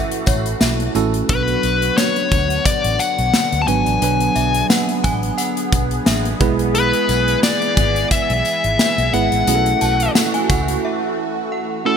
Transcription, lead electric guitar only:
1.30 1.97 B4 medium
1.98 2.65 C#5 medium
2.66 3.01 D5 loud
3.00 3.63 F#5 loud
3.62 3.67 A5 medium
3.67 4.66 G#5 loud
6.75 7.39 B4 medium
7.43 8.07 D5 medium
8.12 9.17 E5 loud
9.13 10.12 F#5 loud
11.86 11.95 A4 medium

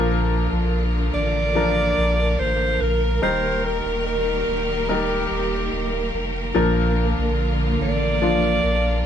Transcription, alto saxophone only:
1.14 2.41 D5 loud
2.39 2.83 C5 medium
2.81 3.22 A#4 medium
3.23 3.66 C5 medium
3.65 4.06 A#4 medium
4.06 4.85 A#4 medium
4.90 6.10 G4 medium
7.82 9.06 D5 loud

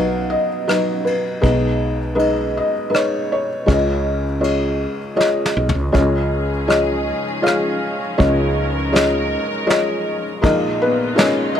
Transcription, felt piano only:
0.00 1.38 B1 soft
0.00 1.38 B2 soft
0.00 0.68 F#3 medium
0.00 0.67 D#4 medium
0.00 0.68 B4 medium
0.00 0.30 D#5 medium
0.00 1.45 F5 medium
0.00 1.45 F#5 medium
0.30 0.66 D#5 medium
0.67 1.24 F#3 medium
0.67 1.24 D#4 medium
0.67 1.03 B4 medium
0.67 1.24 D#5 medium
1.05 1.40 B4 medium
1.41 3.64 B1 medium
1.41 3.64 B2 medium
1.41 1.98 G#3 medium
1.41 1.98 D#4 medium
1.41 1.98 B4 medium
1.41 1.98 D#5 medium
2.15 2.73 G#3 medium
2.15 2.73 D#4 medium
2.15 2.73 B4 medium
2.15 2.56 D#5 medium
2.57 2.88 D#5 medium
2.90 3.47 G#3 medium
2.90 3.48 D#4 medium
2.90 3.48 B4 medium
2.90 3.47 D#5 medium
2.95 3.31 C#5 medium
3.32 3.65 C#5 medium
3.66 5.90 C#2 medium
3.66 5.90 C#3 medium
3.66 4.23 G#3 medium
3.66 4.23 F4 medium
3.66 4.24 C#5 medium
3.66 3.70 D#5 medium
3.71 5.55 G#4 medium
3.71 4.40 D#5 medium
4.41 4.99 G#3 medium
4.41 4.98 F4 medium
4.41 4.99 C#5 medium
4.41 4.99 D#5 medium
5.16 5.74 G#3 medium
5.16 5.74 F4 medium
5.16 5.74 C#5 medium
5.16 5.74 D#5 medium
5.92 8.14 C#2 medium
5.92 8.14 C#3 medium
5.92 6.50 G#3 medium
5.92 6.50 F4 medium
5.92 6.50 C#5 medium
5.92 6.50 D#5 medium
6.68 7.25 G#3 medium
6.68 7.25 F4 medium
6.68 7.25 C#5 medium
6.68 7.25 D#5 medium
7.42 7.99 G#3 medium
7.42 7.99 F4 medium
7.42 7.99 C#5 medium
7.42 8.00 F5 medium
8.18 10.38 C#2 medium
8.18 10.38 C#3 medium
8.18 8.74 G#3 medium
8.18 8.74 F4 medium
8.18 8.74 C#5 medium
8.18 8.74 D#5 medium
8.92 9.49 G#3 medium
8.92 9.49 F4 medium
8.92 9.49 C#5 medium
8.92 9.49 D#5 medium
9.66 10.23 G#3 medium
9.66 10.23 F4 medium
9.66 10.23 C#5 medium
9.66 10.23 D#5 medium
10.42 11.60 A#1 medium
10.42 11.60 A#2 medium
10.42 10.98 G#3 medium
10.42 10.79 A#3 medium
10.42 10.44 D#4 medium
10.42 10.79 D#4 medium
10.42 10.44 F4 medium
10.42 10.98 A#4 medium
10.42 10.98 D#5 medium
10.46 10.79 F4 medium
10.82 11.16 B3 medium
10.82 11.20 B4 loud
11.15 11.60 G#3 medium
11.15 11.55 D#4 medium
11.15 11.60 F4 medium
11.15 11.60 A#4 medium
11.15 11.56 C#5 loud
11.15 11.54 D#5 medium
11.20 11.53 C#4 medium
11.55 11.60 D#5 loud

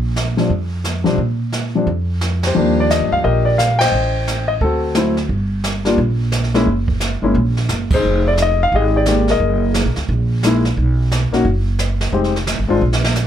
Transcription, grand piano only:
0.37 0.49 F3 medium
0.37 0.49 G3 soft
0.37 0.50 C4 soft
0.37 0.50 D4 medium
1.04 1.17 F3 medium
1.04 1.17 G3 medium
1.04 1.18 C4 medium
1.04 1.18 D4 medium
1.75 1.86 F3 soft
1.75 1.87 G3 soft
1.75 1.87 C4 soft
1.75 1.87 D4 medium
2.47 3.10 G4 medium
2.47 2.81 C5 medium
2.55 3.51 F3 medium
2.55 3.51 G3 medium
2.55 3.52 A#3 medium
2.55 3.52 D4 medium
2.80 2.91 D5 medium
2.91 3.13 D#5 medium
3.12 3.17 F5 loud
3.24 3.89 G4 medium
3.24 3.89 A#4 medium
3.24 3.47 D#5 medium
3.45 3.59 D5 medium
3.58 3.79 F5 medium
3.79 4.45 C5 medium
3.79 4.45 D#5 medium
3.79 4.44 G5 loud
4.48 4.53 D#5 medium
4.61 4.94 C4 medium
4.61 5.27 F#4 medium
4.61 4.93 A4 medium
4.95 5.15 F#3 medium
4.95 5.15 A3 medium
4.95 5.15 C4 medium
4.95 5.16 E4 medium
5.85 5.97 G3 medium
5.85 5.97 A#3 medium
5.85 5.97 D4 medium
5.85 5.98 F4 medium
6.54 6.66 G#3 medium
6.54 6.66 A#3 medium
6.54 6.66 C#4 medium
6.54 6.66 E4 medium
7.23 7.34 G#3 medium
7.23 7.34 A#3 medium
7.23 7.35 C#4 medium
7.23 7.35 E4 medium
7.94 8.58 D#4 medium
7.94 8.57 G#4 medium
7.94 8.25 C5 medium
8.28 8.33 D5 medium
8.42 8.61 D#5 loud
8.63 8.74 F5 loud
8.75 8.95 G4 medium
8.75 8.95 G#4 medium
8.75 8.96 D#5 medium
8.96 9.07 G4 medium
8.96 9.29 G#4 medium
8.96 9.31 D5 medium
9.07 9.26 G#3 soft
9.07 9.26 A#3 soft
9.07 9.27 D#4 soft
9.07 9.27 G4 medium
9.30 9.94 G#4 medium
9.30 9.93 A#4 medium
9.30 9.73 D#5 medium
10.44 10.63 G#3 medium
10.44 10.64 A#3 medium
10.44 10.64 D#4 medium
10.44 10.64 E4 medium
11.33 11.44 A#3 medium
11.33 11.44 C#4 medium
11.33 11.45 D#4 medium
11.33 11.45 F#4 medium
12.12 12.33 G#3 medium
12.12 12.33 C4 medium
12.12 12.33 D#4 medium
12.12 12.34 G4 medium
12.68 12.80 G#3 medium
12.68 12.80 C4 medium
12.68 12.81 D4 medium
12.68 12.81 F4 medium

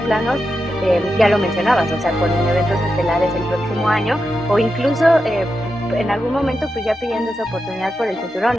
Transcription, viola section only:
0.00 0.32 G3 soft
0.00 0.32 D#4 soft
0.35 0.69 A#3 soft
0.35 0.69 G4 soft
0.69 1.02 G3 soft
0.69 1.02 D#4 soft
1.02 1.35 A#3 soft
1.02 1.35 G4 soft
1.36 1.67 G3 soft
1.36 1.67 D#4 soft
1.70 2.03 A#3 soft
1.70 2.03 G4 soft
2.03 2.34 D#3 soft
2.03 2.34 D#4 soft
2.37 2.71 F3 soft
2.37 2.71 C4 soft
2.71 3.05 D#3 soft
2.71 3.05 D#4 soft
3.06 3.38 D#3 soft
3.06 3.38 D#4 soft
3.41 3.77 F3 soft
3.41 3.77 C4 soft
3.77 4.13 D#3 soft
3.77 4.12 D#4 soft
4.13 4.49 D#3 soft
4.13 4.49 D#4 soft
4.52 4.90 F3 soft
4.52 4.90 F4 soft
4.90 5.28 D#3 soft
4.90 5.28 D#4 soft
5.28 5.63 F3 soft
5.28 5.63 D4 soft
5.65 6.03 A#3 soft
5.65 6.03 F4 soft
6.04 6.41 F3 soft
6.04 6.41 D4 soft
7.13 7.39 A#3 soft
7.13 7.39 D#4 soft
8.17 8.43 A#3 soft
8.17 8.43 D#4 soft

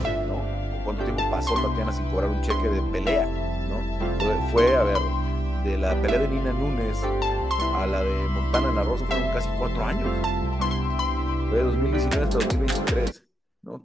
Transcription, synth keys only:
0.03 0.96 A3 medium
0.03 0.97 C4 medium
0.03 0.97 D4 medium
0.07 0.98 F4 medium
0.98 1.35 A3 medium
0.98 1.36 C4 medium
0.98 1.36 D4 medium
0.98 1.36 G4 medium
1.54 2.47 G3 medium
1.54 2.48 B3 medium
1.54 2.48 D4 medium
1.58 2.49 E4 medium
2.49 2.86 G3 medium
2.49 2.87 B3 medium
2.49 2.87 D4 medium
2.49 2.87 E4 medium
3.05 3.98 G3 medium
3.05 3.99 A3 medium
3.05 3.99 C4 medium
3.09 4.00 E4 medium
4.00 4.37 G3 medium
4.00 4.38 A3 medium
4.00 4.38 C4 medium
4.00 4.38 F4 medium
4.56 5.49 G3 medium
4.56 5.50 B3 medium
4.56 5.50 D4 medium
4.56 5.51 E4 medium
5.89 6.06 G3 medium
5.89 6.06 B3 medium
5.89 6.07 D4 medium
5.89 6.07 G4 medium
6.07 7.00 A3 medium
6.07 7.01 C4 medium
6.07 7.01 D4 medium
6.07 7.02 F4 medium
7.02 7.39 A3 medium
7.02 7.40 C4 medium
7.02 7.40 D4 medium
7.02 7.40 G4 medium
7.58 8.51 G3 medium
7.58 8.51 B3 medium
7.58 8.52 D4 medium
7.62 8.53 E4 medium
8.53 8.90 G3 medium
8.53 8.90 B3 medium
8.53 8.91 D4 medium
8.53 8.91 E4 medium
9.09 10.02 G3 medium
9.09 10.02 A3 medium
9.09 10.03 C4 medium
9.13 10.04 E4 medium
10.04 10.41 G3 medium
10.04 10.41 A3 medium
10.04 10.42 C4 medium
10.04 10.42 F4 medium
10.59 11.53 G3 medium
10.59 11.53 B3 medium
10.59 11.54 D4 medium
10.63 11.55 E4 medium
11.93 12.10 G3 medium
11.93 12.10 B3 medium
11.93 12.10 D4 medium
11.93 12.11 G4 medium
12.11 13.04 A3 medium
12.11 13.04 C4 medium
12.11 13.05 D4 medium
12.11 13.06 F4 medium
13.06 13.12 A3 medium
13.06 13.12 C4 medium
13.06 13.12 D4 medium
13.06 13.12 G4 medium

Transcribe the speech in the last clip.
¿No? ¿Cuánto tiempo pasó Tatiana sin cobrar un cheque de pelea? ¿No? Fue, fue a ver, de la pelea de Nina Núñez a la de Montana en la Rosa fueron casi cuatro años. Fue de 2019 hasta 2023, ¿no?